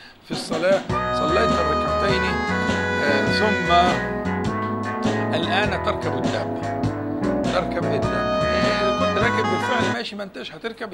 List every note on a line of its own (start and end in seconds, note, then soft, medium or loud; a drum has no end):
0.32 snare medium
0.51 snare medium
0.71 snare medium
0.89 1.19 B1 medium
0.89 1.24 B2 medium
0.89 1.24 F#3 medium
0.89 kick medium
0.89 closed hi-hat medium
0.94 2.13 D#5 medium
1.28 1.44 D#2 medium
1.28 1.47 B2 medium
1.28 1.47 F#3 medium
1.28 closed hi-hat medium
1.48 1.78 D#2 medium
1.48 1.84 B2 medium
1.48 1.84 G#3 medium
1.48 snare medium
1.48 closed hi-hat medium
1.87 2.03 D#2 medium
1.87 2.06 B2 medium
1.87 2.06 G#3 medium
1.87 closed hi-hat medium
2.08 2.38 D#2 medium
2.08 2.43 B2 medium
2.08 2.43 A3 medium
2.08 2.31 B4 medium
2.08 kick medium
2.08 snare soft
2.08 closed hi-hat medium
2.29 2.53 G#4 medium
2.47 2.63 F#2 medium
2.47 2.66 B2 medium
2.47 2.66 A3 medium
2.47 closed hi-hat medium
2.52 4.24 B4 medium
2.67 2.98 F#2 medium
2.67 3.02 B2 medium
2.67 3.02 G#3 medium
2.67 snare loud
2.67 closed hi-hat medium
3.05 3.23 G#2 medium
3.05 3.25 B2 medium
3.05 3.25 G#3 medium
3.05 3.24 A3 medium
3.05 3.24 C#4 medium
3.05 3.25 D#4 medium
3.05 3.25 G#4 medium
3.05 closed hi-hat medium
3.26 3.57 F#2 medium
3.26 3.62 B2 medium
3.26 3.62 F#3 medium
3.26 kick medium
3.26 closed hi-hat medium
3.65 3.82 D#2 medium
3.65 3.84 B2 medium
3.65 3.84 F#3 medium
3.65 closed hi-hat medium
3.86 4.16 B1 medium
3.86 4.21 B2 medium
3.86 4.21 G#3 medium
3.86 snare loud
3.86 closed hi-hat medium
4.25 4.41 F#2 medium
4.25 4.44 B2 medium
4.25 4.44 G#3 medium
4.25 closed hi-hat soft
4.44 4.92 G#2 medium
4.44 4.80 B2 medium
4.44 4.81 A3 medium
4.44 kick medium
4.44 closed hi-hat medium
4.83 5.03 B2 medium
4.83 5.03 A3 medium
4.83 closed hi-hat medium
5.03 5.35 A2 medium
5.03 5.40 B2 medium
5.03 5.40 G#3 medium
5.03 5.40 A3 medium
5.03 5.40 C#4 soft
5.03 5.40 D#4 medium
5.03 5.40 G#4 medium
5.03 snare loud
5.03 closed hi-hat medium
5.42 5.59 G#2 medium
5.42 5.62 B2 medium
5.42 5.62 G#3 medium
5.42 closed hi-hat medium
5.62 5.94 E1 medium
5.62 5.99 E2 medium
5.62 5.99 B2 medium
5.62 kick medium
5.62 closed hi-hat medium
6.02 6.19 G#1 medium
6.02 6.21 E2 medium
6.02 6.21 B2 medium
6.02 closed hi-hat medium
6.22 6.54 G#1 medium
6.22 6.57 E2 medium
6.22 6.58 C#3 medium
6.22 snare medium
6.22 closed hi-hat medium
6.61 6.78 G#1 medium
6.61 6.81 E2 medium
6.61 6.81 C#3 medium
6.61 closed hi-hat medium
6.83 7.13 G#1 medium
6.83 7.18 E2 medium
6.83 7.18 D3 medium
6.83 kick loud
6.83 closed hi-hat medium
7.21 7.37 B1 medium
7.21 7.40 E2 medium
7.21 7.40 D3 medium
7.21 7.40 G#3 medium
7.21 7.40 C#4 medium
7.21 7.41 D4 medium
7.21 7.41 F#4 medium
7.21 closed hi-hat medium
7.42 7.72 B1 medium
7.42 7.78 E2 medium
7.42 7.78 C#3 medium
7.42 snare loud
7.42 closed hi-hat medium
7.80 7.97 A1 medium
7.80 8.00 E2 medium
7.80 8.00 C#3 medium
7.80 8.57 A3 medium
7.80 8.57 C#4 medium
7.80 8.57 D#4 medium
7.80 8.57 F#4 medium
7.80 closed hi-hat soft
8.02 8.32 B1 medium
8.02 8.37 B2 medium
8.02 8.37 F#3 medium
8.02 9.18 D#5 medium
8.02 kick loud
8.02 closed hi-hat medium
8.41 8.57 D#2 medium
8.41 8.59 B2 medium
8.41 8.60 F#3 medium
8.41 kick medium
8.41 closed hi-hat medium
8.61 8.91 B1 medium
8.61 8.96 B2 medium
8.61 8.96 G#3 medium
8.61 snare medium
8.61 closed hi-hat medium
8.98 9.15 F#2 medium
8.98 9.19 B2 medium
8.98 9.19 G#3 medium
8.98 closed hi-hat medium
9.20 9.67 G#2 medium
9.20 9.55 B2 medium
9.20 9.55 A3 medium
9.20 9.41 B4 medium
9.20 kick loud
9.20 snare soft
9.20 closed hi-hat medium
9.44 9.61 G#4 medium
9.60 9.78 B2 medium
9.60 9.79 A3 medium
9.60 9.95 B4 medium
9.60 closed hi-hat medium
9.79 9.95 A2 medium
9.79 9.95 B2 medium
9.79 9.95 G#3 medium
9.79 snare loud
9.79 closed hi-hat medium